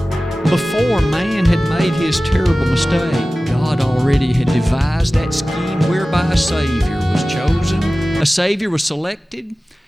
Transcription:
Already playing: F#1 F#3 A3 E4 G#4
0.10 F#3 A3 E4 G#4, closed hi-hat, muted conga
0.31 closed hi-hat
0.44 E3 A3 C#4 G#4, snare, high conga
0.64 closed hi-hat
0.79 B1, closed hi-hat, low conga
0.98 kick, snare, closed hi-hat
1.12 C#5, closed hi-hat, muted conga
1.31 closed hi-hat
1.45 A1 A4, kick, closed hi-hat, muted conga
1.66 closed hi-hat
1.78 E3 A3 C#4 G#4, snare, high conga
1.97 snare, closed hi-hat, high conga
2.13 F1 A4, closed hi-hat, high conga
2.32 kick, closed hi-hat
2.45 F#1 E3 A#3 D4 F#4 A#4, kick, closed hi-hat, muted conga
2.66 closed hi-hat
2.79 E3 A#3 D4 F#4, closed hi-hat, muted conga
2.99 closed hi-hat
3.12 F#3 A#3 E4 F#4 A4, snare, high conga
3.31 closed hi-hat
3.36 E4
3.46 A#1 F#4, closed hi-hat, low conga
3.66 closed hi-hat
3.80 A1, closed hi-hat, muted conga
3.99 closed hi-hat
4.13 kick, closed hi-hat, muted conga
4.33 C2, closed hi-hat
4.47 F#3 A#3 E4 A4, snare, high conga
4.66 kick, closed hi-hat, high conga
4.80 A#1, kick, closed hi-hat, high conga
5.00 kick, closed hi-hat
5.13 B1 D#3 A3 C#4 G#4, kick, closed hi-hat, muted conga
5.34 closed hi-hat
5.47 D#3 A3 C#4 G#4, closed hi-hat, muted conga
5.67 closed hi-hat
5.81 D#3 A3 C#4 G#4, snare, high conga
6.00 closed hi-hat
6.14 E2, open hi-hat, low conga
6.33 kick, closed hi-hat
6.47 D#2 G#4, closed hi-hat, muted conga
6.67 closed hi-hat
6.81 F#4, kick, closed hi-hat, muted conga
7.00 F#2, closed hi-hat
7.14 D#3 A3 C#4 G#4, snare, high conga
7.33 snare, closed hi-hat, high conga
7.47 F#1 E3 A3 C#4 F#4, kick, closed hi-hat, high conga
7.68 closed hi-hat
7.82 E4, closed hi-hat, muted conga
8.02 closed hi-hat
8.14 E3 A3 C#4 F#4, closed hi-hat, muted conga

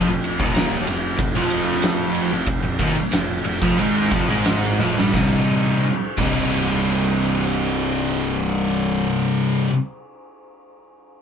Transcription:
0.09 F1 F2
0.24 ride
0.39 D#1 D#2 D#3, kick
0.55 snare, ride
0.87 F1 F2, snare, ride
1.18 F1 F2, kick, ride
1.35 F1 F2 F3
1.50 ride
1.82 snare, ride
2.15 ride
2.32 F1 F2
2.46 kick, ride
2.64 F1 F2
2.79 D#1 D#2 D#3, kick, ride
2.96 muted picked electric bass stroke, muted overdriven electric guitar stroke, muted distorted electric guitar stroke
3.12 F1 F2, snare, ride
3.45 F1 F2, ride
3.62 F1 F2 F3, kick
3.78 G#1 G#2 G#3, ride
4.11 F1 F2 F3, kick, ride
4.30 G#1 G#2 G#3
4.44 snare, ride
4.79 F1 F2 F3, high tom
4.97 G1 G2 G3, snare
5.13 C1 C2 G2 C3 G3 D#4, kick, snare
6.17 C1 C2 G2 C3 G3, kick, crash
6.21 D#4

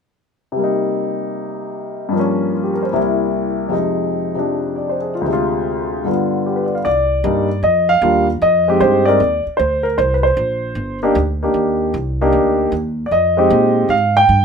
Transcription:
0.52 C3
0.56 G3 A#3
0.63 D#4
2.09 G2 F3
2.15 A#3
2.19 C#4
2.54 F4
2.64 G4
2.74 A#4
2.83 C5
2.93 C2 C3 A#3 E4
3.68 F2 C3 G#3
3.73 D#4
4.35 C3 F3 D4
4.76 D5
4.89 C5
5.01 G#4
5.15 F4
5.21 D2
5.25 C3 G#3
5.33 F4
6.04 G2 D3 B3
6.09 F4
6.46 G4
6.56 B4
6.66 D5
6.75 F5
6.85 C2 D5
7.24 G2 G3 A#3 D4 D#4
7.63 F2 D#5
7.89 F5
8.02 D#2 G3 A#3 D4 F4
8.42 F2 D#5
8.68 G#3 C4 D#4 G4
8.80 G2 C5
9.05 G#3 C4 D#4 A#4 D5
9.20 D#2
9.46 muted upright bass stroke
9.57 D2 C5
9.83 A#4
9.98 C2 C5
10.14 B4
10.23 C5
10.37 A#1
10.75 G1
11.03 A#3 D4 D#4 G4
11.15 D2
11.43 A#3 D4 D#4 G4
11.54 D#2
11.94 C2
12.21 A#3 D4 D#4 G4
12.32 D2
12.72 D#2
13.06 D5
13.11 F2 D#5
13.37 G#3 C4 D#4 G4
13.50 A#2
13.89 G#2 F5
14.17 G5
14.29 G2

